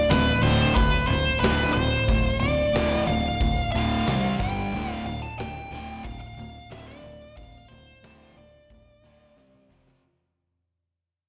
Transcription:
Already playing: D5
0.10 D1 D2 B4, snare, open hi-hat
0.14 A2
0.42 D1 D2 A2 C5
0.47 A2 D3
0.75 D1 D2 A2 B4, kick, open hi-hat
1.07 D1 D2 A2 C5
1.40 D1 D2 A2 B4, open hi-hat
1.44 D3, snare
1.73 D1 C5
1.78 D2 A2
2.08 D1 D2 A2, kick, open hi-hat
2.40 D1 D2 D5
2.44 A2
2.74 D1 D2 A2 D3, snare, open hi-hat
3.07 D1 D2 A2 F5
3.41 D1 D2 A2, kick, open hi-hat
3.72 D1 D2 D3 F5
3.76 A2
4.07 C2 C3 G3, snare, open hi-hat
4.11 C4
4.40 G1 G2 D3 G3 G5, kick
4.73 D1 D2 A2 D3, open hi-hat
4.91 F5
5.05 D1 D2 A2 F5
5.22 A5
5.39 D1 D2 A2 G5, snare, open hi-hat
5.71 D1 D2 A2 D3 G5
6.04 D1 D2 A2 F5, kick, open hi-hat
6.21 F5
6.37 D1 D2 A2
6.71 D1 D2 A2 D3 E5, snare, open hi-hat
6.87 D5
7.04 D1 D2 A2
7.37 D1 D2 A2 F5, kick, open hi-hat
7.68 D1 D2 C5
7.72 A2
8.03 D1 D2 A2 D3, snare, open hi-hat
8.36 D1 D2 A2 D5
8.70 D1 D2 A2, kick, open hi-hat
9.03 D1 D2 A2 D3
9.36 C2 C3 G3 C4, snare
9.53 mid tom
9.69 F1 F2 C3 F3, mid tom
9.87 snare

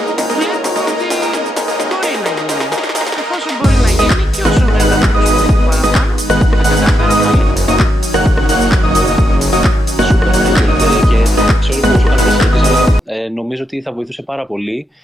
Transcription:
Already playing: A#2 E3 G#3 A#3 C#4 D#4 A#4 D#5, riser
0.07 cabasa
0.17 G#2 D#3 G#3 A#3 D#4, snare, open hi-hat, cabasa
0.30 G#3 A#3 D#4 A#4 D#5, cabasa
0.41 G#3 A#3 D#4 A#4 D#5, snare, cabasa
0.53 cabasa
0.64 G#2 D#3 G#3 A#3 D#4, snare, open hi-hat, cabasa
0.76 G#3 A#3 D#4 A#4 D#5, cabasa
0.87 G#3 A#3 D#4 A#4 D#5, snare, cabasa
1.00 cabasa
1.10 G#2 D#3 G#3 A#3 D#4, snare, open hi-hat, cabasa
1.22 G#3 A#3 D#4 A#4 D#5, cabasa
1.33 G#3 A#3 D#4 A#4 D#5, snare, cabasa
1.46 cabasa
1.56 G#2 D#3 G#3 A#3 D#4, snare, open hi-hat, cabasa
1.68 G#3 A#3 D#4 A#4 D#5, cabasa
1.79 G#2 D#3 G#3 A#3 D#4 G#4 A#4 D#5, snare, cabasa
1.91 snare, cabasa
2.02 G#2 D#3 G#3 A#3 D#4 A#4 D#5, snare, open hi-hat, cabasa
2.14 snare, cabasa
2.25 G#2 D#3 G#3 A#3 D#4 A#4 D#5, snare, cabasa
2.37 snare, cabasa
2.48 G#2 D#3 G#3 A#3 D#4 A#4 D#5, snare, open hi-hat, cabasa
2.60 snare, cabasa
2.71 G#2 D#3 G#3 A#3 D#4 A#4 D#5, snare, cabasa
2.78 snare
2.83 snare, cabasa
2.89 snare
2.94 G#2 D#3 G#3 A#3 D#4 A#4 D#5, snare, open hi-hat, cabasa
3.01 snare
3.07 snare, cabasa
3.12 snare
3.18 G#3 A#3 D#4 A#4 D#5, snare
3.33 snare
3.41 G#3 A#3 D#4 A#4 D#5
3.49 snare
3.64 G#1 D#3 G#3 B3 D#4 B4 D#5 D#6, kick, crash, ride, sub drop, cabasa
3.87 open hi-hat, ride, cabasa
3.99 G#1 G#3 B3 D#4 B4 D#5 D#6, cabasa
4.10 kick, clap, ride, cabasa
4.34 open hi-hat, ride, cabasa
4.45 G#1 G#3 B3 D#4 B4 F#5 F#6, cross-stick, cabasa
4.57 kick, ride, cabasa
4.68 cross-stick
4.80 G#1 G#3 B3 D#4 B4 F#5 F#6, open hi-hat, ride, cabasa
4.92 cabasa
5.03 kick, clap, ride, cabasa
5.14 G#1 G#3 B3 D#4 B4 D#5 D#6
5.26 open hi-hat, ride, cabasa
5.38 cabasa
5.49 G#1 G#3 B3 D#4 B4 D#5 D#6, kick, ride, cabasa
5.72 open hi-hat, ride, cabasa
5.84 G#1 G#3 B3 D#4 B4 D#5 D#6, cabasa
5.95 kick, clap, ride, cabasa
6.18 open hi-hat, ride, cabasa
6.30 G#1 G#3 B3 D#4 B4 F#5 F#6, cross-stick, cabasa
6.41 kick, ride, cabasa
6.53 cross-stick
6.64 G#1 G#3 B3 D#4 B4 F#5 F#6, open hi-hat, ride, cabasa
6.77 cabasa
6.87 kick, clap, ride, cabasa
6.99 G#2 G#3 B3 D#4 B4 D#5 D#6
7.11 open hi-hat, ride, cabasa
7.23 cabasa
7.33 F#1 F#3 A#3 C#4 D#4 F#4 C#5 D#6, kick, ride, cabasa
7.57 open hi-hat, ride, cabasa
7.68 F#1 A#3 D#4 F#4 C#5 D#5 D#6, cabasa
7.80 kick, clap, ride, cabasa
8.03 open hi-hat, ride, cabasa
8.14 F#1 A#3 D#4 F#4 C#5 F#5 F#6, cross-stick, cabasa
8.26 kick, ride, cabasa
8.37 cross-stick
8.49 F#1 A#3 D#4 F#4 C#5 F#5 F#6, open hi-hat, ride, cabasa
8.61 cabasa
8.72 kick, clap, ride, cabasa
8.83 F#1 A#3 D#4 F#4 C#5 D#5 D#6
8.95 open hi-hat, ride, cabasa
9.07 cabasa
9.18 F#1 A#3 D#4 F#4 C#5 D#5 D#6, kick, ride, cabasa
9.41 open hi-hat, ride, cabasa
9.53 F#1 A#3 D#4 F#4 C#5 D#5 D#6, cabasa
9.64 kick, clap, ride, cabasa
9.87 open hi-hat, ride, cabasa
9.99 F#1 A#3 D#4 F#4 C#5 F#5 F#6, cross-stick, cabasa
10.10 kick, ride, cabasa
10.22 cross-stick
10.33 F#1 A#3 D#4 F#4 C#5 F#5 F#6, open hi-hat, ride, cabasa
10.46 cabasa
10.57 kick, clap, ride, cabasa
10.68 F#1 A#3 D#4 F#4 C#5 D#5 D#6
10.80 open hi-hat, ride, cabasa
10.92 cabasa
11.03 G#1 G#3 B3 D#4 B4 D#5 D#6, kick, ride, cabasa
11.26 open hi-hat, ride, cabasa
11.37 G#1 G#3 B3 D#4 B4 D#5 D#6, cabasa
11.49 kick, clap, ride, cabasa
11.72 open hi-hat, ride, cabasa
11.83 G#1 G#3 B3 D#4 B4 F#5 F#6, cross-stick, cabasa
11.95 kick, ride, cabasa
12.07 cross-stick
12.18 G#1 G#3 B3 D#4 B4 F#5 F#6, open hi-hat, ride, cabasa
12.30 cabasa
12.41 kick, clap, ride, cabasa
12.53 G#1 G#3 B3 D#4 B4 D#5 D#6
12.64 open hi-hat, ride, cabasa
12.77 cabasa
12.87 G#1 F#3 G#3 B3 D#4 B4 D#5 D#6, kick, ride, cabasa

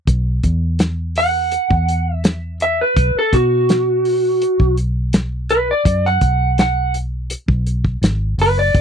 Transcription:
0.07 B1, kick, closed hi-hat
0.43 E2, kick, closed hi-hat
0.79 snare, closed hi-hat
1.16 F#5, open hi-hat
1.52 closed hi-hat
1.70 E2, kick
1.89 closed hi-hat
2.14 E5
2.24 snare, closed hi-hat
2.60 E5, closed hi-hat
2.81 B4
2.96 B1, kick, closed hi-hat
3.19 A4
3.33 B2 F#4, kick, closed hi-hat
3.69 snare, closed hi-hat
4.05 open hi-hat
4.42 closed hi-hat
4.60 B1, kick
4.77 closed hi-hat
5.13 snare, closed hi-hat
5.49 B4, closed hi-hat
5.71 D5
5.85 F#2, kick, closed hi-hat
6.05 F#5, snare
6.21 B1, kick, closed hi-hat
6.58 F#5, snare, closed hi-hat
6.94 closed hi-hat
7.30 closed hi-hat
7.48 B1, kick
7.67 closed hi-hat
7.85 kick
8.02 G#1, snare, closed hi-hat
8.38 F#1 B4, open hi-hat
8.59 D5
8.75 F#1, kick, closed hi-hat

